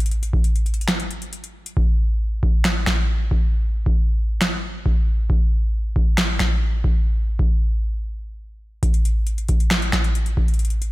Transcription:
0.00 closed hi-hat
0.06 closed hi-hat
0.11 closed hi-hat
0.23 closed hi-hat
0.33 kick
0.44 closed hi-hat
0.56 closed hi-hat
0.66 closed hi-hat, open hi-hat
0.74 closed hi-hat
0.81 closed hi-hat
0.88 finger snap, snare, closed hi-hat
1.00 closed hi-hat
1.11 closed hi-hat
1.22 closed hi-hat
1.33 closed hi-hat
1.44 closed hi-hat
1.66 closed hi-hat
1.77 kick
2.43 kick
2.64 finger snap, snare
2.86 finger snap, kick, snare
3.31 kick
3.86 kick
4.41 finger snap, snare
4.86 kick
5.30 kick
5.96 kick
6.17 finger snap, snare
6.39 finger snap, kick, snare
6.84 kick
7.39 kick
8.83 kick, closed hi-hat
8.94 closed hi-hat
9.05 closed hi-hat
9.27 closed hi-hat
9.38 closed hi-hat
9.48 kick, closed hi-hat
9.60 closed hi-hat
9.70 finger snap, snare, closed hi-hat
9.82 closed hi-hat
9.92 finger snap, kick, snare, closed hi-hat
10.04 closed hi-hat
10.15 closed hi-hat
10.26 closed hi-hat
10.37 kick
10.48 closed hi-hat
10.54 closed hi-hat
10.59 closed hi-hat
10.65 closed hi-hat
10.70 closed hi-hat
10.82 closed hi-hat

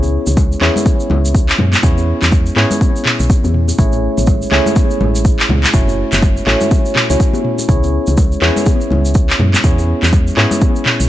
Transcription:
Already playing: C#2 B3 C#4 E4 G#4 C#5
0.03 muted conga, shaker
0.27 C#2, muted conga, high conga, shaker
0.37 kick, low conga, shaker
0.52 shaker
0.61 E2 B3 C#4 E4 G#4 C#5, clap, muted conga
0.76 low conga, shaker
0.86 kick, muted conga, high conga, shaker
1.00 shaker
1.10 C#2, muted conga, low conga
1.25 shaker
1.35 kick, muted conga, shaker
1.49 clap, shaker
1.58 F#2, mid tom, high conga, low conga
1.73 clap, muted conga, shaker
1.83 E2 B3 C#4 E4 G#4 C#5, kick, mid tom, shaker
1.98 muted conga, shaker
2.22 E2, clap, muted conga, high conga, shaker
2.32 kick, low conga, shaker
2.46 shaker
2.56 G#2 B3 C#4 E4 G#4 C#5, clap, muted conga
2.71 low conga, shaker
2.81 kick, muted conga, high conga, shaker
2.96 shaker
3.05 clap, mid tom, muted conga
3.20 B1, shaker
3.30 kick, muted conga, high conga, shaker
3.44 E2, high conga, shaker
3.54 mid tom
3.68 muted conga, shaker
3.78 A1 A3 C#4 E4 G#4 C#5, kick, mid tom, shaker
3.92 muted conga, shaker
4.17 A1, muted conga, high conga, shaker
4.27 kick, low conga, shaker
4.42 shaker
4.51 C#2 A3 C#4 E4 G#4 C#5, clap, muted conga
4.66 low conga, shaker
4.76 kick, muted conga, high conga, shaker
4.91 shaker
5.00 A1, muted conga, low conga
5.15 shaker
5.25 kick, muted conga, shaker
5.40 clap, shaker
5.49 C#2, mid tom, high conga, low conga
5.64 clap, muted conga, shaker
5.74 F#1 A3 C#4 E4 F#4 C#5, kick, mid tom, shaker
5.88 muted conga, shaker
6.12 F#1, clap, muted conga, high conga, shaker
6.22 kick, low conga, shaker
6.37 shaker
6.46 A1 A3 C#4 E4 F#4 C#5, clap, muted conga
6.61 low conga, shaker
6.71 kick, muted conga, high conga, shaker
6.85 shaker
6.95 clap, mid tom, muted conga
7.10 C#2 A3 C#4 E4 F#4 C#5, shaker
7.19 kick, muted conga, high conga, shaker
7.33 high conga, shaker
7.45 mid tom
7.59 muted conga, shaker
7.69 C#2 B3 C#4 E4 G#4 C#5, kick, mid tom, shaker
7.83 muted conga, shaker
8.07 C#2, muted conga, high conga, shaker
8.17 kick, low conga, shaker
8.32 shaker
8.42 E2 B3 C#4 E4 G#4 C#5, clap, muted conga
8.56 low conga, shaker
8.66 kick, muted conga, high conga, shaker
8.81 shaker
8.90 C#2, muted conga, low conga
9.05 shaker
9.14 kick, muted conga, shaker
9.30 clap, shaker
9.40 F#2, mid tom, high conga, low conga
9.54 clap, muted conga, shaker
9.64 E2 B3 C#4 E4 G#4 C#5, kick, mid tom, shaker
9.78 muted conga, shaker
10.02 E2, clap, muted conga, high conga, shaker
10.13 kick, low conga, shaker
10.27 shaker
10.37 G#2 B3 C#4 E4 G#4 C#5, clap, muted conga
10.51 low conga, shaker
10.61 kick, muted conga, high conga, shaker
10.76 shaker
10.86 clap, mid tom, muted conga
11.00 B1, shaker

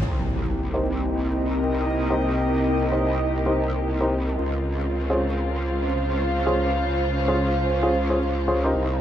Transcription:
0.02 C2 C3 A#3 C4 D#4 G4, impact
0.59 A#4
0.68 D#5
0.74 D#4 G4 A#4 C5
2.10 D#4 G4 A#4 C5
2.92 D#4 G4 A#4 C5
3.46 D#4 G4 A#4 C5
4.00 D#4 G4 A#4 C5
4.38 C#2 C#3 G#3 C4 F4
4.93 C5 F5
5.10 C#4 F4 G#4 C5
6.46 C#4 F4 G#4 C5
6.57 C#4
7.28 C#4 F4 G#4 C5
7.83 C#4 F4 G#4 C5
8.10 C#4 F4 G#4 C5
8.48 C#4 F4 G#4 C5
8.64 D#4 G4 A#4 C5
8.74 C2 C3 G3 A#3 C4 D#4
8.94 A#4

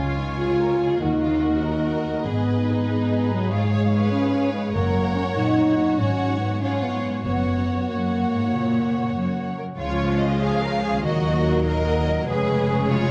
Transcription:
Already playing: C#2 C#3 C#4 F4 C#5 G#5
0.00 G#3
0.18 D#4 C#5
0.39 F4 G#4
0.61 A#4 F5
0.80 G#4
1.01 D#2 D#3 D#4 F#4 A#4 D#5
1.22 D#4 F4
1.43 F#4 A#4
1.64 D#4 A#4 D#5
1.86 F#5
2.07 D#5
2.26 G#1 G#2 B3 G#4 B4
2.48 D#4 B4
2.69 D#4 B4
2.89 B3 D#5
3.11 G#5
3.31 F#3 D#5
3.51 G#2 G#3 F4 C#5 F5
3.72 C#4 C#5
3.93 B4 C#5
4.12 C#4 F4
4.35 F5
4.54 G#3 C#5
4.75 F#1 F#2 A#3 A#4 C#5 F#5
4.96 C#4
5.15 C#4 C#5
5.36 A#2 F#3 D#4 F#4
5.58 A#5
5.79 C#5
5.99 G#1 G#2 C#4 C#5 F#5
6.21 C#4
6.40 B3 C#5
6.61 C#4 F4 G#4 C#5 F#5
6.82 B3 G#5
7.04 C#5
7.25 F#1 F#2 B3 F#4 C#5 F#5
7.46 C#4
7.67 C#5
7.88 F#2 A#3 F#4 C#5 F#5
8.09 F#5
8.31 G#2 C#5
8.52 A#2 C#3
8.72 C#4
8.94 C#5
9.15 F#2 F#4
9.36 F#5
9.57 A#4 C#5
9.77 C#2 C#3 F3 G#3 C#4 F4 C#5
9.99 C#4
10.19 C#5 D#5
10.40 G#4 F5
10.62 A#4 G#5
10.83 G#4 C#5
11.03 D#2 A#2 D#3 F#3 A#3 D#4 F#4 A#4 D#5
11.25 D#4
11.45 A#4
11.66 A#4 D#5
11.87 F#5
12.08 D#5
12.26 F1 F2 C#3 G#3 C#4 G#4 B4
12.49 C#4
12.69 C#5
12.88 F4 G#4 C#5

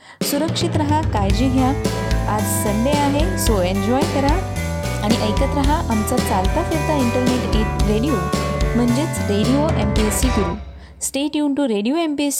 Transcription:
0.21 snare
0.48 high tom
0.61 high tom
0.74 mid tom
0.89 mid tom
1.03 floor tom
1.17 floor tom
1.30 A1 A2, kick, open hi-hat
1.57 A4, open hi-hat
1.84 A1 E4, snare, open hi-hat
2.11 A1 C4, kick, open hi-hat
2.39 G2 E4, open hi-hat
2.66 C2 C4, open hi-hat
2.92 A1 E3, snare, open hi-hat
3.20 G2 E4, kick, open hi-hat
3.46 G1 G2, kick, open hi-hat
3.75 G4, open hi-hat
4.01 G1 D4, snare, open hi-hat
4.28 G1 B3, kick, open hi-hat
4.56 E2 D4, open hi-hat
4.83 B1 B3, snare, open hi-hat
5.10 G1 G3, snare, open hi-hat
5.37 E2 D4, kick, open hi-hat
5.64 E1 E2, kick, open hi-hat
5.91 G4, open hi-hat
6.17 E1 B3, snare, open hi-hat
6.44 E1 G3, kick, open hi-hat
6.71 D2 B3, open hi-hat
6.99 G1 G3, snare, open hi-hat
7.26 E1 E3, snare, open hi-hat
7.53 D2 B3, kick, open hi-hat
7.79 D2 D3, kick, open hi-hat
8.07 F#4, open hi-hat
8.33 D2 D4, snare, open hi-hat
8.60 D2 A3, kick, open hi-hat
8.88 C3 D4, open hi-hat
9.15 F#2 A3, open hi-hat
9.43 D2 D3, snare
9.69 C3 D4, mid tom
9.82 floor tom
9.96 E1 E2 B2 E3 G3 B3 G4, kick, snare
10.22 E1 E2 B2 E3 G3 B3 G4, kick, crash

